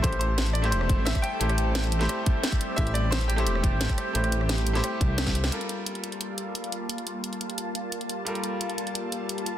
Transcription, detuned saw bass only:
\new Staff \with { instrumentName = "Detuned saw bass" } { \clef bass \time 4/4 \key g \dorian \tempo 4 = 175 a,,2 e,,8. a,,8 r8. | a,,2 r2 | a,,2 e,,8. a,,8 r8. | a,,2 r8 c,4. |
r1 | r1 | r1 | }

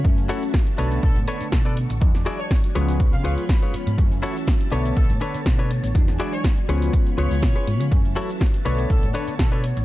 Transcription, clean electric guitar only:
\new Staff \with { instrumentName = "Clean electric guitar" } { \time 4/4 \key fis \minor \tempo 4 = 122 << { r1 | r2. b''4 | r1 | r1 |
r1 | } \\ { r8 <e' fis' a' cis''>16 r8. <d' a' b' cis''>8. r16 <d' a' b' cis''>8 r16 <d' a' b' d''>16 r8 | r8 <e' fis' gis' d''>16 r8. <eis' gis' b' cis''>8. r16 <eis' gis' b' cis''>8 r16 <eis' gis' b' cis''>16 r8 | r8 <e' fis' a' cis''>16 r8. <d' a' b' cis''>8. r16 <d' a' b' cis''>8 r16 <d' a' b' cis''>16 r8 | r8 <e' fis' gis' d''>16 r8. <eis' gis' b' cis''>8. r16 <eis' gis' b' cis''>8 r16 <eis' gis' b' cis''>16 r8 |
r8 <e' fis' a' cis''>16 r8. <d' a' b' cis''>8. r16 <d' a' b' cis''>8 r16 <d' a' b' cis''>16 r8 | } >> }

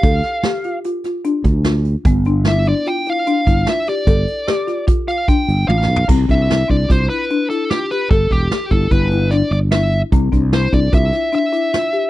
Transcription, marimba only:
\new Staff \with { instrumentName = "Marimba" } { \time 5/4 \key g \mixolydian \tempo 4 = 149 a'4 g'8 f'8 f'8 f'8 d'4 f'4 | b8 d'8 e'8 d'8 f'8 e'8 d'8 e'8 f'8 g'8 | a'4 g'8 f'8 f'8 f'8 d'4 f'4 | c'8 d'8 e'8 d'8 f'8 e'8 d'8 e'8 f'8 g'8 |
a'4 g'8 e'8 e'8 e'8 d'4 e'4 | c'8 d'8 e'8 d'8 f'8 e'8 d'8 e'8 f'8 g'8 | }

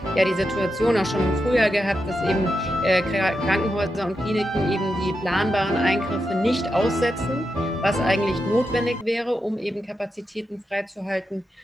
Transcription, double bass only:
\new Staff \with { instrumentName = "Double bass" } { \clef bass \time 3/4 \key a \minor \tempo 4 = 160 a,,8 r8 e,,8 r8 a,,8 c,8 | d,8 r8 a,,8 r8 d,8 g,,8 | a,,8 r8 e,,8 r8 a,,8 d,8 | e,8 r8 e,8 r8 b,,8 r8 |
g,,8 r8 d,8 r8 g,,8 dis,8 | f,8 r8 f,8 r8 f,8 d,8 | e,8 r8 b,,8 r8 e,8 g,,8 | a,,8 r8 e,,8 r8 a,,8 r8 | }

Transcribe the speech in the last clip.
ja die Situation auch schon im Frühjahr gehabt, dass eben äh, Krankenhäuser und Kliniken eben die planbaren Eingriffe nicht aussetzen, was eigentlich notwendig wäre, um eben Kapazitäten freizuhalten